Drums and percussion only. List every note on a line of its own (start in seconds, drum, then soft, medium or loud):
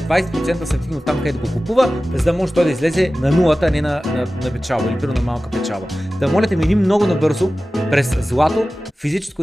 0.17 closed hi-hat soft
0.17 high woodblock medium
0.34 closed hi-hat medium
0.34 tambourine soft
0.54 closed hi-hat soft
0.71 kick loud
0.71 cross-stick medium
0.71 closed hi-hat medium
0.92 closed hi-hat soft
1.07 closed hi-hat medium
1.07 tambourine medium
1.07 high woodblock medium
1.28 closed hi-hat medium
1.45 closed hi-hat medium
1.66 closed hi-hat soft
1.82 closed hi-hat medium
1.82 tambourine medium
2.03 closed hi-hat soft
2.19 kick loud
2.19 cross-stick loud
2.19 closed hi-hat loud
2.40 closed hi-hat soft
2.56 closed hi-hat medium
2.56 tambourine medium
2.78 closed hi-hat medium
2.93 closed hi-hat medium
3.14 closed hi-hat soft
3.14 high woodblock medium
3.31 closed hi-hat medium
3.31 tambourine soft
3.52 closed hi-hat soft
3.68 kick loud
3.68 cross-stick medium
3.68 closed hi-hat medium
3.88 closed hi-hat soft
4.04 closed hi-hat medium
4.04 tambourine medium
4.04 high woodblock medium
4.26 closed hi-hat soft
4.41 closed hi-hat medium
4.63 closed hi-hat soft
4.79 closed hi-hat medium
4.79 tambourine medium
5.00 closed hi-hat soft
5.16 kick loud
5.16 cross-stick loud
5.16 closed hi-hat loud
5.36 closed hi-hat soft
5.52 closed hi-hat medium
5.52 tambourine medium
5.74 closed hi-hat medium
5.89 closed hi-hat loud
6.11 closed hi-hat soft
6.11 high woodblock medium
6.26 closed hi-hat medium
6.26 tambourine soft
6.47 closed hi-hat soft
6.63 kick loud
6.63 cross-stick loud
6.63 closed hi-hat medium
6.84 closed hi-hat soft
7.00 closed hi-hat medium
7.00 tambourine medium
7.00 high woodblock medium
7.21 closed hi-hat soft
7.37 closed hi-hat medium
7.58 closed hi-hat soft
7.74 closed hi-hat medium
7.74 tambourine soft
7.96 closed hi-hat soft
8.12 kick loud
8.12 cross-stick loud
8.12 closed hi-hat loud
8.32 closed hi-hat soft
8.49 closed hi-hat medium
8.49 tambourine medium
8.70 closed hi-hat soft
8.85 closed hi-hat medium